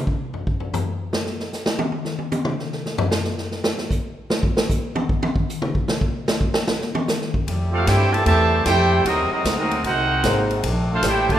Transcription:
0.07 kick
0.34 floor tom
0.47 kick
0.60 floor tom
0.74 floor tom, hi-hat pedal
1.13 snare
1.26 snare
1.40 snare
1.53 snare, hi-hat pedal
1.66 snare
1.79 high tom
1.92 high tom
2.05 snare
2.19 high tom
2.32 hi-hat pedal, high tom
2.45 mid tom
2.59 snare
2.72 snare
2.86 snare
2.98 floor tom
3.11 snare, hi-hat pedal
3.24 snare
3.38 snare
3.51 snare
3.64 snare
3.78 snare
3.91 kick, hi-hat pedal
4.30 snare
4.43 kick
4.57 snare
4.70 kick, hi-hat pedal
4.95 high tom
5.09 kick
5.23 high tom
5.36 kick
5.49 hi-hat pedal
5.62 mid tom
5.75 kick
5.88 snare
6.01 kick
6.28 snare, hi-hat pedal
6.41 kick
6.54 snare
6.68 snare
6.81 snare
6.95 high tom
7.08 snare, hi-hat pedal
7.22 snare
7.34 kick
7.46 F2 G3 A3 E4 G4, kick, ride
7.72 A3 C4 F4 G4 A4 F5
7.86 G2 C4 E4 G4 A4 C5 G5, kick, snare, hi-hat pedal, ride
8.12 C3 E3 A3 G4 C5 E5 A5, ride
8.25 E2 C3 E3 A3 G4 C5 E5 A5, kick, ride
8.65 F2 C4 E4 G4 A4 C5 G5, kick, snare, hi-hat pedal, ride
9.04 D#2 C3 F#3 G#3 C4 D#4 F#4 A#4 D#5, kick, ride
9.31 F#3 C4 D#4 F#4 A#4 D#5, muted upright bass stroke
9.45 D2, kick, snare, hi-hat pedal, ride
9.58 F#3 C4 D#4 F#4 A#4 D#5
9.71 ride
9.84 C2 C4 D#4 F#4 A#4 C5 F#5, kick, ride
10.24 G#1 A#3 D#4 G#4 C5, kick, snare, hi-hat pedal, ride
10.51 ride
10.63 A#1 A3 D4, kick, ride
10.91 A3 D4 F4 A4 C5 F5
11.03 A1 G4, kick, snare, hi-hat pedal, ride
11.07 E4 A4 C5 G5
11.29 D3 F3 A3 F4 C5 D5 A5, kick, ride

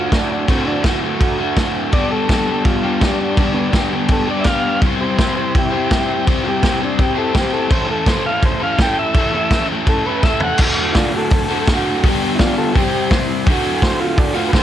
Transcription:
Already playing: D2 D3 A3 F4 F#4
0.11 A2 D3 A3 D4, kick, snare, crash
0.15 F#4
0.32 D4
0.46 D2 A2 D3 A3 C4, kick, crash
0.50 F#4
0.64 A3 D4 F#4
0.69 D3
0.83 D2 A2 D3 A3 F#4, kick, snare, crash
1.01 A3 F#4
1.06 D3
1.21 kick, crash
1.38 A3 F#4
1.42 D3
1.57 A2 D3 A3, kick, snare, crash
1.61 F#4
1.91 G2 D3 G3 B3 D4 D5, kick, crash
1.96 G4
2.09 B3 D4 G4 A4
2.14 G3
2.28 G2 D3 G3 B3 D4, kick, snare, crash
2.32 G4
2.46 B3 D4 G4
2.50 G3
2.65 F4, kick, crash
2.83 G3 B3 D4 G4
3.00 G3 B3 D4, kick, snare, crash
3.06 G4
3.22 D4
3.36 G2 D3 G3 B3 D4, kick, crash
3.40 G4
3.54 B3 D4 G4
3.58 G3 B3
3.71 G2 D3 G3 B3 D4, kick, snare, crash
3.75 G4
3.90 B3 D4 G4
3.94 G3
4.08 A4, kick, crash
4.25 B3 D4 G4
4.30 G3 D5
4.41 G3 E5, snare, crash
4.45 B3 D4 G4 F5, kick
4.81 C3 G3 C4 E4 G4, kick, crash
4.86 C5
4.99 E4 G4 C5
5.03 C4
5.16 C3 G3 C4 E4 G4 C5, kick, snare, crash
5.21 C5
5.34 E4 G4 C5
5.40 C4
5.55 E4 G4, kick, crash
5.70 E4 G4 C5
5.75 C4
5.89 C4 E4 G4, kick, snare, crash
5.93 C5
6.25 C3 G3 C4 E4 G4, kick, crash
6.30 C5
6.44 E4 F#4 G4 C5
6.48 C4 G4
6.61 C3 G3 C4 E4 G4, kick, snare, crash
6.66 C5
6.80 E4 G4 C5
6.84 C4 D4
6.99 G4, kick, crash
7.15 E4 G4 A4 C5
7.20 C4
7.34 C4 E4 G4, kick, snare, crash
7.39 C5
7.53 A4
7.68 A2 E3 A3 C#4 C5, kick, crash
7.72 E4 A4
7.87 C#4 E4 A4
7.91 A3
8.06 A2 E3 A3 C#4 E4 C5, kick, snare, crash
8.10 A4
8.25 C#4 E4 A4 F5
8.30 A3
8.43 C5, kick, crash
8.60 C#4 E4 A4 F5
8.65 A3
8.77 A3 C#4 E4 G5, kick, snare, crash
8.83 A4
8.99 E5
9.14 A2 E3 A3 C#4 E4, kick, crash
9.18 A4
9.32 C#4 E4 A4
9.37 A3
9.50 A2 E3 A3 C#4 E4, kick, snare, crash
9.55 A4
9.69 A3 C#4 E4 A4
9.87 A4, kick, crash
10.05 C#4 E4 A4 B4
10.10 A3
10.23 A3 C#4 E4 E5, kick, snare
10.28 A4
10.40 F#5, floor tom
10.57 D2 A2 D3, kick, crash
10.62 A3 F#4
10.92 E4, kick, snare, open hi-hat
10.97 D4 F4
11.16 F#4 A4
11.29 G#4, kick, open hi-hat
11.34 A4
11.49 D3 A3 F#4
11.53 D2 A2
11.67 D2 A2 D3, kick, snare, open hi-hat
11.72 A3 F#4
12.03 G2 D3 G3 B3, kick, open hi-hat
12.08 D4 G4
12.35 D4 E4, open hi-hat
12.39 F4, kick, snare
12.57 F4 A4
12.71 C3 G3 F#4, open hi-hat
12.75 C4 E4 G4 C5, kick
13.11 kick, snare, open hi-hat
13.45 D2 A2 D3 A3, kick, open hi-hat
13.51 F#4
13.82 C5, kick, snare, open hi-hat
14.01 F4
14.18 D4, kick, open hi-hat
14.34 A2 D3 A3 F4 F#4
14.39 D2
14.49 D2 A2 B4
14.53 D3 A3 F#4 C5, kick, snare, open hi-hat

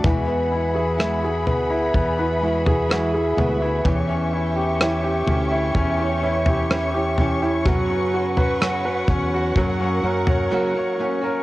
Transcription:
Already playing: F#5
0.04 E2 E3 G#3 B3 E4 F#4 G#4 E5 B5, kick, floor tom
0.28 B3
0.52 E4
0.74 B3 E4 F#4 G#4
0.98 E3 G#3 B3 E4 F#4, cross-stick
1.22 B3 E4 F#4 G#4
1.46 D2 B3, floor tom
1.70 E4
1.94 E2 B3, kick, floor tom
2.17 B3 E4 F#4 B4
2.41 G#3 B3 E4 F#4
2.65 B3 E4 F#4 G#4, floor tom
2.89 E3 G#3 B3 E4 F#4, cross-stick
3.13 B3 E4 F#4 G#4
3.37 D2 G#3 B3 E4 F#4, floor tom
3.61 B3 E4 F#4
3.85 E2 E3 C#4 E4 G4 C#5 C#6, kick, floor tom
4.09 C#4
4.33 E4
4.56 C#4 E4 G4
4.80 E3 C#4 E4 G4, cross-stick
5.03 C#4 E4 G4
5.27 D2 C#4, floor tom
5.51 E4
5.75 E2 C#4, kick, floor tom
5.98 C#4 E4 G4 C#5
6.22 E3 C#4 E4 G4
6.46 C#4 E4 G4, floor tom
6.69 E3 C#4 E4 G4, cross-stick
6.94 C#4 E4 G4
7.18 E3 C#4 E4 G4, floor tom
7.42 C#4 E4 G4
7.65 F#2 C#3 F#3 B3 C#4 F#4 B4 F#5, kick, floor tom
7.90 C#4
8.14 F#4
8.36 F#3 B3 C#4 F#4 B4, floor tom
8.60 F#2 C#3 F#3 B3 C#4 F#4, cross-stick
8.83 F#3 B3 C#4 F#4 B4
9.08 E2 C#4, kick, floor tom
9.34 F#4
9.56 F#2 C#3 F#3 A#3 C#4 F#4 A#4, kick, floor tom
9.79 F#3 A#3 C#4 F#4
10.03 F#2 F#3 A#3 C#4 F#4 A#4
10.27 C#5, floor tom
10.50 F#2 C#3 F#3 A#3 C#4 F#4 A#4
10.74 F#3 A#3 C#4 F#4 C#5
10.98 F#3 A#3 C#4 F#4
11.21 F#3 A#3 C#4 F#4 A#4

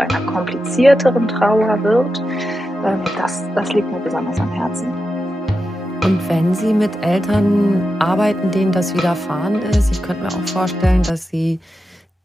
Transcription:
Already playing: F3 C4 D#4 G#4
0.10 cross-stick, mid tom
3.06 cross-stick
4.37 mid tom
5.48 mid tom
6.02 cross-stick, mid tom
7.34 mid tom
8.99 cross-stick
9.73 F3, kick, shaker
9.90 C4, shaker
10.30 G#4, shaker
10.47 shaker
10.67 shaker
10.84 kick
11.04 shaker

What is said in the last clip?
einer komplizierteren Trauer wird, ähm, das, das liegt mir besonders am Herzen. Und wenn Sie mit Eltern arbeiten, denen das widerfahren ist, ich könnte mir auch vorstellen, dass Sie